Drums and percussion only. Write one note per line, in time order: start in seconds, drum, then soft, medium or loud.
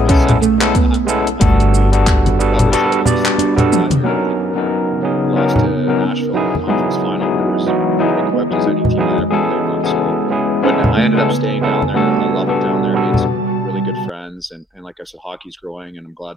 0.09 kick loud
0.09 closed hi-hat medium
0.09 shaker soft
0.28 closed hi-hat soft
0.28 low conga medium
0.28 shaker soft
0.43 shaker medium
0.61 clap medium
0.61 closed hi-hat soft
0.61 shaker soft
0.75 kick loud
0.75 closed hi-hat medium
0.75 shaker soft
0.94 closed hi-hat soft
0.94 shaker soft
1.08 shaker medium
1.27 closed hi-hat soft
1.27 shaker soft
1.41 kick loud
1.41 closed hi-hat medium
1.41 shaker soft
1.60 closed hi-hat soft
1.60 shaker soft
1.74 shaker medium
1.93 closed hi-hat soft
1.93 shaker soft
2.07 kick loud
2.07 clap medium
2.07 closed hi-hat medium
2.07 shaker soft
2.26 closed hi-hat soft
2.26 high conga medium
2.26 shaker soft
2.40 shaker medium
2.59 closed hi-hat soft
2.59 low conga medium
2.59 shaker soft
2.73 closed hi-hat medium
2.73 shaker soft
2.92 closed hi-hat soft
2.92 shaker soft
3.06 low conga medium
3.06 shaker medium
3.25 clap medium
3.25 closed hi-hat soft
3.25 shaker soft
3.39 closed hi-hat medium
3.39 shaker soft
3.58 closed hi-hat soft
3.58 low conga medium
3.58 shaker soft
3.72 high tom medium
3.72 shaker medium
3.90 closed hi-hat soft
3.90 mid tom medium
3.90 high conga medium
3.90 shaker soft
5.56 low conga medium
6.55 high conga medium
8.85 low conga medium
9.18 high conga medium
10.84 low conga medium
11.82 high conga medium
13.14 low conga medium